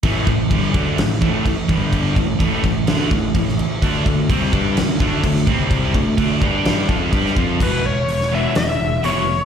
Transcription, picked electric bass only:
\new Staff \with { instrumentName = "Picked electric bass" } { \clef bass \time 4/4 \key e \dorian \tempo 4 = 127 a,,8 a,,8 g,,8 d,8 a,,8 a,,8 a,,8 g,,8~ | g,,8 a,,8 a,,8 a,,8 d,8 a,,8 a,,8 r8 | d,8 d,8 c,8 g,8 d,8 d,8 d,8 c,8~ | c,8 d,8 d,8 g,4 f,8 g,8 f,8 |
e,,8 e,,8 e,,4 e,,8 e,,8 f,,4 | }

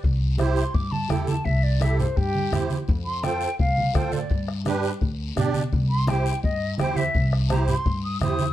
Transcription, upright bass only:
\new Staff \with { instrumentName = "Upright bass" } { \clef bass \time 4/4 \key c \major \tempo 4 = 169 c,2 g,4 e,4 | c,2 g,4 e,4 | f,2 c,4 a,4 | g,2 d,4 b,4 |
c,2 g,4 e,4 | c,2 g,4 e,4 | }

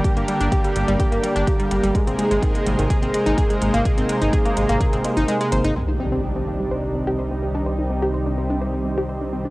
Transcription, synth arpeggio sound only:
\new Staff \with { instrumentName = "Synth arpeggio sound" } { \time 4/4 \key c \minor \tempo 4 = 126 g'16 bes16 g16 d'16 g'16 g16 g16 g16 g'16 bes16 g16 d'16 g'16 g16 g16 g16 | aes16 c'16 aes16 aes16 ees16 aes16 g16 ees16 aes'16 c'16 aes16 ees'16 aes'16 aes16 aes16 bes16 | aes'16 c'16 aes16 ees'16 aes'16 bes16 aes16 bes16 aes'16 c'16 aes16 ees'16 aes16 aes16 c''16 ees'16 | c'16 ees'16 c'16 c'16 g16 c'16 bes16 g16 c''16 ees'16 c'16 g'16 c''16 c'16 c'16 d'16 |
c''16 ees'16 c'16 g'16 c''16 d'16 c'16 d'16 c''16 ees'16 c'16 g'16 c''16 d'16 c'16 d'16 | }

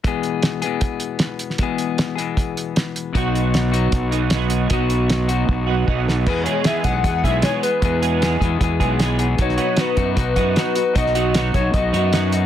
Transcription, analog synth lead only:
\new Staff \with { instrumentName = "Analog synth lead" } { \time 4/4 \key e \major \tempo 4 = 154 r1 | r1 | r1 | r1 |
b'8 cis''8 e''8 fis''8 fis''8 e''8 cis''8 b'8~ | b'4. r2 r8 | cis''4 b'4 b'2 | dis''4 r8 cis''8 dis''4 r4 | }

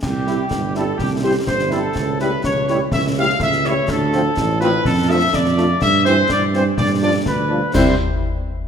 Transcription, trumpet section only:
\new Staff \with { instrumentName = "Trumpet section" } { \time 2/4 \key c \major \tempo 4 = 124 g'4. a'8 | g'8 c''8 c''8 a'8~ | a'8 b'8 cis''8 cis''8 | e''8 f''8 e''8 cis''8 |
a'4. b'8 | a'8 e''8 d''4 | e''8 c''8 d''8 c''8 | d''8 d''8 b'4 |
c''8 r4. | }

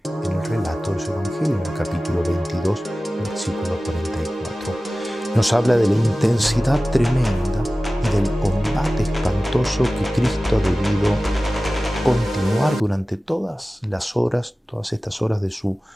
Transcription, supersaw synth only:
\new Staff \with { instrumentName = "Supersaw synth" } { \time 4/4 \key ees \mixolydian \tempo 4 = 150 <ees ees' f' aes' des''>4. <ees ees' f' aes' des''>4. <ees ees' f' aes' des''>4 | <ees ees' f' aes' des''>4. <ees ees' f' aes' des''>4. <aes ees' g' bes' c''>4 | <aes ees' g' bes' c''>4. <aes ees' g' bes' c''>4. <aes ees' g' bes' c''>4 | <aes ees' g' bes' c''>4. <aes ees' g' bes' c''>4~ <aes ees' g' bes' c''>16 <aes ees' g' bes' c''>4~ <aes ees' g' bes' c''>16 |
<ees ees' f' aes' des''>4. <ees ees' f' aes' des''>4. <ees ees' f' aes' des''>4 | <ees ees' f' aes' des''>4. <ees ees' f' aes' des''>4. <aes ees' g' bes' c''>4 | <aes ees' g' bes' c''>4. <aes ees' g' bes' c''>8 <aes ees' g' bes' c''>4. <aes ees' g' bes' c''>8 | <aes ees' g' bes' c''>4 <aes ees' g' bes' c''>4 <aes ees' g' bes' c''>8 <aes ees' g' bes' c''>8 <aes ees' g' bes' c''>8 <aes ees' g' bes' c''>8 | }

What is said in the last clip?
en el relato de su Evangelio, en el capítulo 22, versículo 44. Nos habla de la intensidad tremenda y del combate espantoso que Cristo ha debido continuar durante todas las horas, todas estas horas de su